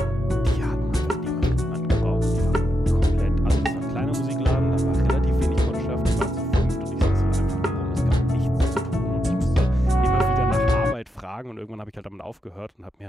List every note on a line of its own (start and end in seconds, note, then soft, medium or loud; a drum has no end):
0.00 0.27 F#1 medium
0.00 1.96 B2 medium
0.00 10.95 B2 medium
0.00 10.95 E3 medium
0.00 2.35 A3 medium
0.00 10.95 A3 medium
0.00 3.17 C#4 medium
0.00 0.30 F#4 medium
0.00 0.98 G#4 medium
0.00 3.23 C#5 medium
0.13 1.90 D4 medium
0.30 0.90 A1 medium
0.30 0.94 F#4 medium
0.30 shaker medium
0.46 kick medium
0.46 shaker soft
0.62 1.26 D4 medium
0.62 shaker soft
0.94 1.08 D2 medium
0.94 1.58 F#4 medium
0.94 kick medium
0.94 shaker medium
1.10 cross-stick medium
1.10 shaker soft
1.26 2.21 D4 medium
1.26 shaker soft
1.43 1.56 B1 medium
1.43 kick loud
1.58 4.02 F#4 medium
1.58 shaker medium
1.75 shaker soft
1.90 2.34 A1 medium
1.90 4.51 A2 medium
1.90 2.53 A4 medium
1.90 kick loud
1.90 shaker soft
2.22 3.23 D4 medium
2.22 shaker medium
2.27 shaker medium
2.30 shaker soft
2.35 2.82 E1 medium
2.35 2.85 E4 medium
2.35 shaker soft
2.39 shaker soft
2.43 shaker soft
2.52 4.45 A4 medium
2.52 cross-stick medium
2.52 shaker soft
2.56 shaker soft
2.86 3.46 E1 medium
2.86 3.50 E4 medium
2.86 shaker medium
2.91 9.57 C#4 medium
3.02 kick loud
3.02 shaker soft
3.17 3.81 C#4 medium
3.17 shaker soft
3.50 3.64 C#2 medium
3.50 4.13 E4 medium
3.50 kick medium
3.50 shaker medium
3.66 cross-stick medium
3.66 shaker soft
3.81 6.71 C#4 medium
3.81 shaker soft
3.98 4.12 A1 medium
4.13 4.77 E4 medium
4.13 shaker medium
4.30 shaker soft
4.45 4.90 E1 medium
4.45 7.06 E2 medium
4.45 5.08 A4 medium
4.45 kick loud
4.45 shaker soft
4.77 5.41 E4 medium
4.77 shaker medium
4.94 5.38 B1 medium
4.94 shaker soft
5.09 8.82 A4 medium
5.09 cross-stick medium
5.09 shaker soft
5.41 6.01 D2 medium
5.41 6.05 E4 medium
5.41 shaker medium
5.58 kick loud
5.58 shaker soft
5.73 6.36 A3 medium
5.73 shaker soft
6.05 6.19 A1 medium
6.05 6.68 E4 medium
6.05 kick medium
6.05 shaker medium
6.11 shaker medium
6.16 shaker soft
6.21 cross-stick medium
6.21 shaker soft
6.27 shaker soft
6.33 8.29 A3 medium
6.33 shaker soft
6.38 shaker soft
6.53 6.67 E1 medium
6.53 kick loud
6.69 9.30 E4 medium
6.69 shaker medium
6.86 shaker soft
7.01 7.45 F#1 medium
7.01 9.62 F#2 medium
7.01 7.64 G#4 medium
7.01 kick loud
7.01 shaker soft
7.33 7.97 C#4 medium
7.33 shaker medium
7.49 7.93 C#2 medium
7.49 shaker soft
7.64 9.92 G#4 medium
7.64 cross-stick medium
7.64 shaker soft
7.96 8.57 E1 medium
7.96 8.61 C#4 medium
7.96 shaker medium
8.12 kick medium
8.12 shaker soft
8.29 8.93 A3 medium
8.29 shaker soft
8.60 9.24 C#4 medium
8.60 kick loud
8.60 shaker soft
8.66 shaker soft
8.71 shaker medium
8.77 cross-stick medium
8.77 shaker soft
8.92 9.26 A1 medium
8.92 10.95 A3 medium
8.92 shaker soft
9.24 9.38 F#2 medium
9.24 10.95 C#4 medium
9.24 shaker medium
9.41 9.54 E1 medium
9.41 shaker soft
9.56 10.00 B1 medium
9.56 10.95 B2 medium
9.56 10.20 C#5 medium
9.56 kick loud
9.56 shaker soft
9.88 10.53 F#4 loud
9.88 10.52 F#4 medium
9.88 shaker medium
10.04 10.48 F#1 medium
10.04 shaker soft
10.20 10.95 C#5 medium
10.20 cross-stick medium
10.20 shaker soft
10.52 10.95 A1 medium
10.52 10.95 F#4 medium
10.52 10.95 C#5 loud
10.52 shaker medium
10.68 kick medium
10.68 shaker soft
10.72 10.95 D4 medium
10.84 10.95 D4 medium
10.84 shaker soft